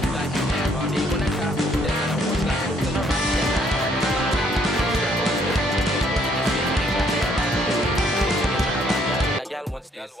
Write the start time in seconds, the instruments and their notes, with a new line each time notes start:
0.02 picked electric bass C2, distorted electric guitar F2 C3, kick, open hi-hat
0.19 picked electric bass F1, distorted electric guitar F2 C3
0.33 picked electric bass C2, distorted electric guitar F2 C3, snare, open hi-hat
0.49 picked electric bass G1, distorted electric guitar G2 D3 G3, kick
0.65 picked electric bass G1, distorted electric guitar G2 D3, kick, open hi-hat
0.81 picked electric bass G1, distorted electric guitar G2 D3
0.95 picked electric bass G1, distorted electric guitar G2 D3, snare, open hi-hat
1.09 distorted electric guitar G2 D3, kick
1.19 kick
1.25 picked electric bass G1, distorted electric guitar G2 D3, kick, open hi-hat
1.42 picked electric bass G1, distorted electric guitar G2 D3
1.57 picked electric bass G1, distorted electric guitar G2 D3, snare, open hi-hat
1.73 picked electric bass D2, distorted electric guitar G2 D3, kick
1.88 picked electric bass D#2, distorted electric guitar D#3 G3 A#3, kick, open hi-hat
2.03 picked electric bass D#2, distorted electric guitar D#3 G3
2.17 picked electric bass D#2, distorted electric guitar D#3 G3, snare, open hi-hat
2.33 picked electric bass D#2, distorted electric guitar D#3 G3, kick
2.42 kick
2.48 picked electric bass F1, distorted electric guitar F2 C3 F3, kick, open hi-hat
2.63 picked electric bass F1, distorted electric guitar F2 C3
2.78 picked electric bass C2, distorted electric guitar F2 C3, snare
2.95 picked electric bass A1, distorted electric guitar F2 C3, floor tom
3.09 picked electric bass G1, distorted electric guitar G2 D3 G3 B3 D4, overdriven electric guitar D4 D5, kick, crash
3.27 picked electric bass G2
3.34 kick
3.39 picked electric bass B1, distorted electric guitar G2 D3 G3 B3 D4, overdriven electric guitar D4 D5, snare, crash
3.55 picked electric bass C2, distorted electric guitar C3 G3 C4 E4, overdriven electric guitar E4 E5, kick
3.69 picked electric bass C2, distorted electric guitar C3 G3 C4 E4, kick, crash
3.89 picked electric bass C2
4.00 picked electric bass C2, distorted electric guitar C3 G3 C4 E4, overdriven electric guitar C5, snare, crash
4.05 overdriven electric guitar C4
4.17 picked electric bass C2, distorted electric guitar C3 G3 C4 E4
4.32 picked electric bass G1, distorted electric guitar G2 D3 G3 B3 D4, overdriven electric guitar B3 B4, kick, crash
4.49 picked electric bass G2
4.56 kick
4.63 picked electric bass G1, distorted electric guitar G2 D3 G3 B3 D4, overdriven electric guitar A#3 A#4, snare, crash
4.79 picked electric bass A#1, distorted electric guitar A#2 D3 F3 A#3 D4, kick
4.94 picked electric bass A#1, distorted electric guitar A#2 D3 F3 A#3 D4, overdriven electric guitar D4 D5, kick, crash
5.10 picked electric bass A#1
5.25 picked electric bass A#1, distorted electric guitar A#2 D3 F3 A#3 D4, snare, crash
5.39 picked electric bass F#1, distorted electric guitar A#2 D3 F3 A#3 D4
5.55 picked electric bass G1, distorted electric guitar G2 D3 G3 B3 D4, overdriven electric guitar D4 D5, kick, crash
5.71 picked electric bass G2
5.78 kick
5.85 picked electric bass G1, distorted electric guitar G2 D3 G3 B3 D4, overdriven electric guitar D5, snare, crash
5.89 overdriven electric guitar D4
5.99 picked electric bass C2, distorted electric guitar C3 G3 C4 E4, kick
6.04 overdriven electric guitar E4 E5
6.16 picked electric bass C2, distorted electric guitar C3 G3 C4 E4, kick, crash
6.32 picked electric bass C2
6.45 picked electric bass C2, distorted electric guitar C3 G3 C4 E4, overdriven electric guitar C4 C5, snare, crash
6.60 picked electric bass F1, distorted electric guitar C3 G3 C4 E4
6.74 picked electric bass G1, distorted electric guitar G2 D3 G3 B3 D4, overdriven electric guitar D4 D5, kick, crash
6.91 picked electric bass G2
7.00 kick
7.06 picked electric bass A1, distorted electric guitar G2 D3 G3 B3 D4, snare, crash
7.20 picked electric bass A#1, distorted electric guitar A#2 D3 F3 A#3 D4, overdriven electric guitar E4 E5, kick
7.37 picked electric bass A#1, distorted electric guitar A#2 D3 F3 A#3 D4, overdriven electric guitar D4 D5, kick, crash
7.53 picked electric bass A#1
7.66 picked electric bass A#1, distorted electric guitar A#2 D3 F3 A#3 D4, snare
7.83 picked electric bass F#1, distorted electric guitar A#2 D3 F3 A#3 D4, floor tom
7.97 picked electric bass G1, distorted electric guitar G2 D3 G3 B3 D4, overdriven electric guitar G4 G5, kick, crash
8.12 picked electric bass G2
8.21 kick
8.27 picked electric bass G1, distorted electric guitar G2 D3 G3 D4, overdriven electric guitar F4 F5, snare, crash
8.31 distorted electric guitar B3
8.42 picked electric bass C2, distorted electric guitar C3 G3 C4, overdriven electric guitar G4 G5, kick
8.46 distorted electric guitar E4
8.59 picked electric bass C2, distorted electric guitar C3 G3 C4 E4, kick, crash
8.74 picked electric bass C2
8.88 picked electric bass C2, distorted electric guitar C4 E4, overdriven electric guitar E4 E5, snare, crash
8.92 distorted electric guitar C3 G3
9.04 picked electric bass C2, distorted electric guitar C3 G3 C4 E4
9.20 picked electric bass G1, distorted electric guitar G2 D3 G3 B3 D4, overdriven electric guitar D4 D5, kick, crash